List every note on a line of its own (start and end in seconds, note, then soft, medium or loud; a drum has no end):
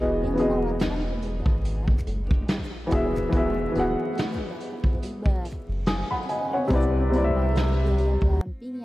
0.00 1.41 E1 loud
0.00 0.32 E3 medium
0.00 0.34 B3 medium
0.00 0.35 F#4 medium
0.00 0.36 G#4 medium
0.00 0.37 D#5 medium
0.34 1.95 E3 medium
0.34 1.95 B3 medium
0.34 1.96 F#4 medium
0.34 closed hi-hat medium
0.39 1.98 G#4 medium
0.39 1.98 D#5 medium
0.80 snare loud
0.80 closed hi-hat medium
1.22 closed hi-hat medium
1.46 1.97 G#1 medium
1.46 kick medium
1.65 closed hi-hat medium
1.88 kick medium
2.06 2.42 F#1 medium
2.06 closed hi-hat medium
2.31 kick medium
2.48 snare loud
2.48 closed hi-hat medium
2.87 3.28 E3 medium
2.87 3.29 B3 medium
2.87 3.30 F#4 medium
2.87 closed hi-hat medium
2.92 3.27 D#1 medium
2.92 3.31 G#4 medium
2.92 3.33 E5 medium
2.92 kick medium
3.29 3.68 E1 loud
3.29 3.70 E3 medium
3.29 3.72 B3 medium
3.29 3.73 F#4 medium
3.29 kick loud
3.29 closed hi-hat medium
3.35 3.74 G#4 medium
3.35 3.75 E5 medium
3.72 3.95 D#1 medium
3.72 5.33 E3 medium
3.72 5.34 B3 medium
3.72 closed hi-hat medium
3.76 5.35 F#4 medium
3.76 5.36 G#4 medium
3.76 5.37 F#5 medium
4.17 snare loud
4.17 closed hi-hat medium
4.60 closed hi-hat medium
4.84 kick medium
5.03 closed hi-hat medium
5.26 kick medium
5.45 closed hi-hat medium
5.68 6.04 F#1 medium
5.86 6.10 G#5 medium
5.86 6.09 D#6 medium
5.86 snare loud
5.86 closed hi-hat medium
6.11 6.28 F#5 medium
6.11 6.28 B5 medium
6.29 6.52 D#5 medium
6.29 6.52 G#5 medium
6.29 closed hi-hat medium
6.53 6.93 C#5 medium
6.53 6.93 F#5 medium
6.68 8.17 C2 loud
6.68 7.08 C3 medium
6.68 7.10 C4 medium
6.68 7.11 E4 medium
6.68 kick loud
6.68 closed hi-hat medium
6.73 7.12 B4 medium
6.73 7.13 D5 medium
7.10 8.41 C3 medium
7.10 8.41 C4 medium
7.10 8.41 E4 medium
7.10 closed hi-hat medium
7.16 8.41 B4 medium
7.16 7.23 D5 medium
7.24 8.41 E5 medium
7.55 snare loud
7.55 closed hi-hat medium
7.98 closed hi-hat medium
8.22 8.41 D2 medium
8.22 kick medium